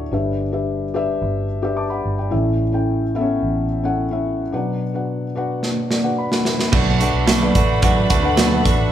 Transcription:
Already playing: D4 F#4 A4 C#5 E5
0.11 G1 G2 D3 D4 G4 B4 E5
0.52 D4 G4 B4 E5
0.94 D4 G4 B4 E5
1.22 G1
1.62 D4 G4 B4 E5
1.77 A5 D6
1.90 F#5 B5
2.05 G1
2.18 D5 G5
2.30 A1 A2 E3 C#4 E4 A4 E5
2.72 C#4 E4 A4 G5
3.15 B3 E4 A4 E5
3.21 C#4
3.43 A1
3.83 C#4 E4 A4 F#5
4.11 C#4 E4 A4 E5
4.52 B2 F#3 D4 F#4 B4 F#5
4.94 D4 F#4 B4 F#5
5.35 D4 F#4 B4 F#5
5.63 snare
5.91 D5, snare
6.03 D4 F#4 B4 F#5
6.18 B5
6.31 D4 F#4 B4 F#5, snare
6.45 snare
6.59 snare
6.72 B1 B2 F#3 A3 D4 F#4 A4 B4 F#5 B5, kick, crash
7.00 A3 D4 F#4 A4 B4 F#5, closed hi-hat
7.14 B1
7.26 B2 F#3 A3 D4 F#4, snare, closed hi-hat
7.41 D4 A4 B4 D5
7.55 A1 A3 D4 F#4, kick, closed hi-hat
7.82 F#3 A3 D4 F#4 A4 B4 F#5, kick, closed hi-hat
8.10 D2 A3 D4 F#4, kick, closed hi-hat
8.23 D4 A4 B4 F#5
8.36 B2 F#3 A3 D4 F#4, snare, closed hi-hat
8.51 D4 A4 B4 F#5
8.64 A1 A3 D4 F#4, kick, closed hi-hat

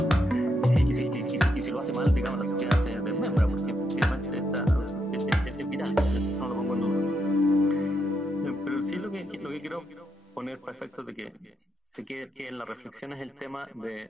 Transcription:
Already playing: E3 A3 D4 F#4 C#5
0.11 F#2, finger snap, kick, cabasa
0.31 B3, cabasa
0.63 B2, cabasa
0.76 G3 E4 B4, kick, cabasa
0.97 cabasa
1.29 cabasa
1.41 finger snap, kick, cabasa
1.62 cabasa
1.94 cabasa
2.06 kick, cabasa
2.26 finger snap, cabasa
2.59 cabasa
2.71 finger snap, kick, cabasa
2.92 cabasa
3.25 cabasa
3.37 A4, kick, cabasa
3.57 cabasa
3.90 cabasa
4.02 finger snap, kick, cabasa
4.23 cabasa
4.55 cabasa
4.67 kick, cabasa
4.87 cabasa
5.20 cabasa
5.32 finger snap, kick, cabasa
5.53 cabasa
5.85 cabasa
5.97 G3 D4 E4 B4, snare, floor tom, crash

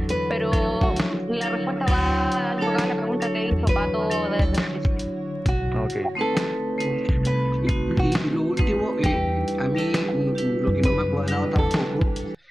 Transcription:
Already playing: E2 D3 F#3 D4 E4 F#4 A4 C#5
0.09 B4, closed hi-hat
0.52 F3 D4 E4 C#5, kick, closed hi-hat
0.58 F#3
0.81 D2 F#4, kick
0.96 snare, closed hi-hat
1.41 F#3 D4 E4, closed hi-hat
1.46 C#5
1.87 D2 D3 F#3 D4 E4 F#4 C#5, kick, closed hi-hat, crash
2.32 closed hi-hat
2.58 F#3 D4 E4 A4 C#5
2.78 snare, closed hi-hat
3.20 F#3 D4 E4 C#5, closed hi-hat
3.51 E2
3.67 B4, kick, closed hi-hat
4.10 F#3 D4 E4 C#5, closed hi-hat
4.39 D2 A4, kick
4.54 snare, closed hi-hat
4.85 kick
4.99 closed hi-hat
5.45 B1 B2 A3 D#4 F#4, kick, closed hi-hat
5.90 closed hi-hat
6.15 A3 C4 D#4 B4
6.21 A4
6.37 snare, closed hi-hat
6.78 A3 C4 D#4 B4, closed hi-hat
7.09 C2, kick
7.25 B4, closed hi-hat
7.67 A3 C4 D#4 F#4, kick, closed hi-hat
7.97 B1 F#4, kick
8.12 snare, closed hi-hat
8.57 A3 C4 D#4, kick, closed hi-hat
8.61 B4
9.03 E2 E3 G3 D4 E4 G4 B4, kick, closed hi-hat
9.48 closed hi-hat
9.75 G3 D4 E4 A4 B4
9.94 snare, closed hi-hat
10.35 D4 E4 G4 B4, closed hi-hat
10.67 F#2
10.83 B4, kick, closed hi-hat
11.28 G3 D4 E4, closed hi-hat
11.32 B4
11.56 E2 A4, kick
11.71 snare, closed hi-hat
12.01 kick
12.16 closed hi-hat

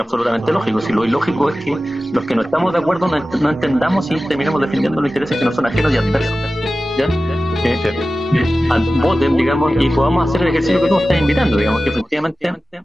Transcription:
0.38 A2
0.82 E3
1.27 F#3
1.72 C#4
2.62 E3
3.06 E2
3.51 B2
3.96 D3
4.40 G3
5.30 B2 B4
5.74 A1 A3
5.78 A4
6.19 E4 A4
6.63 A3 G#4
7.08 E2 E4 F#4
7.52 A3 G#4
7.97 E4 F#4
8.42 E1 E3 E4
8.87 B3
9.32 E3
9.76 B1 B3
10.21 E3
10.66 B3 C#5
11.10 D2 D3 B4
11.56 A3 B4

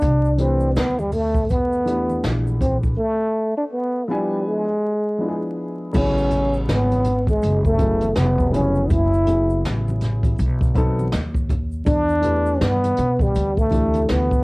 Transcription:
Already playing: D4
0.00 C2, kick, closed hi-hat, shaker
0.25 shaker
0.38 E3 A3 C4 D4 G4 B4, closed hi-hat, shaker
0.60 shaker
0.76 D2 B3, snare, closed hi-hat, shaker
0.99 G3, high conga, shaker
1.12 A3, open hi-hat, low conga, shaker
1.35 kick, shaker
1.49 E2 B3, kick, closed hi-hat, shaker
1.73 shaker
1.85 E3 A3 D4 G4 B4, closed hi-hat, shaker
2.09 high conga, shaker
2.24 A#1, snare, closed hi-hat, shaker
2.47 shaker
2.61 C4, kick, closed hi-hat, high conga, low conga, shaker
2.83 kick, shaker
2.98 A3
3.57 D4
3.72 B3
4.08 F3 G3 B3 D4 E4 G#5
4.47 G#3
5.18 F3 B3 D4 E4 F4
5.28 G#4
5.93 A1 C#3 F#3 B3 C#4 E4 G#4, kick, crash, shaker
6.18 shaker
6.31 closed hi-hat, low conga, shaker
6.53 shaker
6.69 G#1 B3, snare, closed hi-hat, high conga, shaker
6.91 closed hi-hat, high conga, shaker
7.04 closed hi-hat, low conga, shaker
7.27 G#3, kick, high conga, shaker
7.42 F#1, closed hi-hat, shaker
7.65 A3, kick, shaker
7.78 C#3 F#3 B3 E4 G#4, kick, closed hi-hat, shaker
8.01 closed hi-hat, high conga, shaker
8.15 F1 B3, snare, closed hi-hat, shaker
8.38 kick, shaker
8.52 C#3 F#3 B3 C#4 E4 G#4, closed hi-hat, high conga, low conga, shaker
8.76 shaker
8.90 F#1 E4, kick, closed hi-hat, shaker
9.14 shaker
9.26 C#3 F#3 B3 E4 G#4, closed hi-hat, low conga, shaker
9.50 shaker
9.65 A1, snare, closed hi-hat, high conga, shaker
9.88 high conga, shaker
10.01 snare, closed hi-hat, low conga, shaker
10.23 kick, closed hi-hat, high conga, shaker
10.38 B1, closed hi-hat, shaker
10.61 kick, shaker
10.74 F#3 B3 C4 D#4 A4, kick, closed hi-hat, shaker
10.99 high conga, shaker
11.12 D#2, snare, closed hi-hat, shaker
11.35 kick, shaker
11.49 kick, closed hi-hat, high conga, low conga, shaker
11.72 shaker
11.86 E2 D4, kick, closed hi-hat, shaker
12.10 shaker
12.22 E3 A3 D4 G4 B4, closed hi-hat, low conga, shaker
12.46 shaker
12.61 G2 B3, snare, closed hi-hat, high conga, shaker
12.84 closed hi-hat, high conga, shaker
12.97 B2, closed hi-hat, low conga, shaker
13.19 G3, kick, high conga, shaker
13.35 D2, closed hi-hat, shaker
13.57 A3, kick, shaker
13.71 E3 A3 D4 G4 A4, kick, closed hi-hat, shaker
13.93 closed hi-hat, high conga, shaker
14.09 D2 B3, snare, closed hi-hat, shaker
14.31 kick, shaker

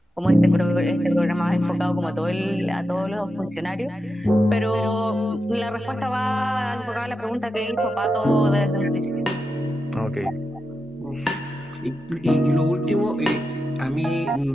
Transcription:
0.25 A#2 F3 G#3 C#4
0.29 D#4 C5
4.25 G#2 G#3 F#4
4.29 A4 C5
7.54 A4 D#5
7.77 C5 F5
8.04 A4 D#5
8.25 C#3 A#3 D#4
8.29 F4 C#5
9.26 cross-stick
11.27 cross-stick
12.26 C#3 A#3 D#4 F4 D#5
13.26 cross-stick
14.04 D#5 G#5
14.27 F5 A#5

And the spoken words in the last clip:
como este, este programa más enfocado como a, todo el, a todos los funcionarios, pero la respuesta va enfocada a la pregunta que hizo Pato desde un principio. Ok. Y, lo último, eh, a mí